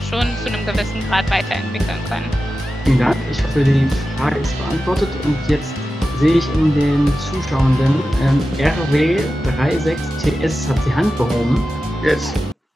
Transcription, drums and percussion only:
0.08 tambourine
0.21 kick, tambourine, crash
0.48 ride, tambourine
0.62 tambourine
0.75 kick, snare, ride, tambourine
0.89 tambourine
1.01 ride, tambourine
1.27 kick, ride
1.40 tambourine
1.54 ride, tambourine
1.80 kick, snare, ride, tambourine
1.94 snare, tambourine
2.05 ride, tambourine
2.32 kick, ride, tambourine
2.58 ride, tambourine
2.72 tambourine
2.85 kick, snare, ride, tambourine
3.12 ride, tambourine
3.39 kick, ride
3.51 tambourine
3.65 ride, tambourine
3.77 tambourine
3.90 kick, snare, ride, tambourine
4.17 ride, tambourine
4.31 tambourine
4.44 kick, crash, tambourine
4.70 ride, tambourine
4.83 tambourine
4.96 kick, snare, ride, tambourine
5.09 tambourine
5.22 ride, tambourine
5.49 kick, ride
5.62 tambourine
5.76 ride, tambourine
5.90 tambourine
6.01 kick, snare, ride, tambourine
6.16 snare, tambourine
6.28 ride, tambourine
6.42 tambourine
6.55 kick, ride, tambourine
6.67 tambourine
6.81 ride, tambourine
6.95 tambourine
7.07 kick, snare, ride, tambourine
7.21 tambourine
7.33 ride, tambourine
7.59 kick, ride, tambourine
7.73 tambourine
7.86 ride, tambourine
8.01 tambourine
8.13 kick, snare, tambourine
8.26 snare, tambourine
8.39 snare, tambourine
8.53 snare, tambourine
8.65 kick, crash, tambourine
8.92 closed hi-hat, tambourine
9.18 snare, closed hi-hat, tambourine
9.45 kick, closed hi-hat, tambourine
9.71 closed hi-hat, tambourine
9.85 snare
9.97 closed hi-hat, tambourine
10.11 closed hi-hat
10.24 kick, snare, closed hi-hat, tambourine
10.50 closed hi-hat, tambourine
10.63 closed hi-hat
10.76 kick, closed hi-hat, tambourine
11.02 closed hi-hat, tambourine
11.17 closed hi-hat
11.29 snare, closed hi-hat, tambourine
11.56 kick, closed hi-hat, tambourine
11.69 closed hi-hat
11.83 closed hi-hat, tambourine
12.09 closed hi-hat, tambourine
12.22 closed hi-hat
12.34 kick, snare, closed hi-hat, tambourine

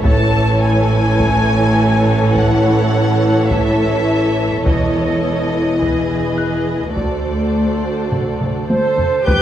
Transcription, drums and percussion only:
0.04 taiko
1.19 taiko
2.35 taiko
3.50 taiko
4.66 taiko
5.81 taiko
6.96 taiko
8.12 taiko low-mid
8.41 taiko low-mid
8.70 taiko high
8.98 taiko low
9.27 taiko

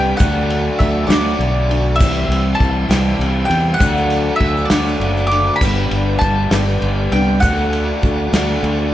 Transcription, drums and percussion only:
0.19 kick, ride, shaker
0.50 ride
0.80 kick, ride, shaker
1.10 snare, ride, shaker
1.41 ride
1.71 ride
2.00 kick, crash, shaker
2.32 ride
2.60 kick, ride, shaker
2.91 snare, ride, shaker
3.21 ride
3.51 ride
3.81 kick, ride, shaker
3.97 shaker
4.10 ride, shaker
4.41 kick, ride
4.57 shaker
4.70 snare, ride, shaker
4.87 shaker
5.01 ride
5.17 shaker
5.31 ride
5.61 kick, crash, shaker
5.91 ride
6.21 kick, ride, shaker
6.51 snare, ride, shaker
6.82 ride
7.12 ride
7.42 kick, ride, shaker
7.73 ride
8.03 kick, ride, shaker
8.34 snare, ride, shaker
8.64 ride

